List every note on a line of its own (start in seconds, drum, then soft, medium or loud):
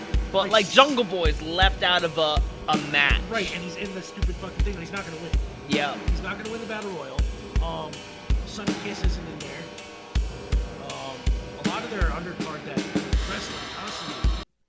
0.14 kick medium
0.14 ride medium
0.51 ride medium
0.89 snare soft
0.89 ride medium
1.25 kick loud
1.25 ride medium
1.62 kick medium
1.62 ride medium
1.99 ride medium
2.36 kick medium
2.36 ride medium
2.73 snare loud
2.73 ride loud
3.09 kick medium
3.09 ride medium
3.48 ride medium
3.85 ride medium
4.22 kick loud
4.22 ride medium
4.59 kick medium
4.59 ride medium
4.96 ride loud
5.33 kick medium
5.33 ride medium
5.72 snare loud
5.72 ride loud
6.08 kick medium
6.08 ride medium
6.45 ride medium
6.82 ride medium
7.19 kick loud
7.19 ride medium
7.56 kick medium
7.56 ride medium
7.93 ride medium
8.30 kick medium
8.30 ride medium
8.67 snare loud
8.67 ride medium
9.04 kick medium
9.04 ride medium
9.40 ride medium
9.78 ride medium
10.15 kick loud
10.15 ride loud
10.52 kick medium
10.52 ride medium
10.90 ride loud
11.26 kick medium
11.26 ride medium
11.64 snare loud
11.64 ride loud
12.01 kick medium
12.01 ride medium
12.40 snare medium
12.77 snare medium
12.95 snare medium
13.13 kick loud
13.13 crash loud
13.13 crash medium
13.50 crash medium
13.87 tambourine loud
13.87 crash medium
14.08 snare soft
14.24 kick medium
14.24 tambourine medium
14.24 crash medium